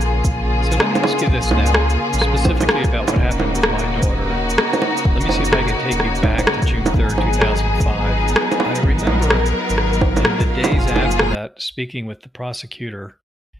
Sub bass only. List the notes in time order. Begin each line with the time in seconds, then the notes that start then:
Already playing: A#1
0.25 A#1
1.27 A#1
1.51 C#2
2.13 A#1
3.16 D#1
4.02 D#1
5.05 D#1
5.29 F1
5.91 D#1
6.71 D#1
6.94 G#1
7.80 G#1
8.83 G#1
9.07 A#1
9.70 G#1
10.72 F#1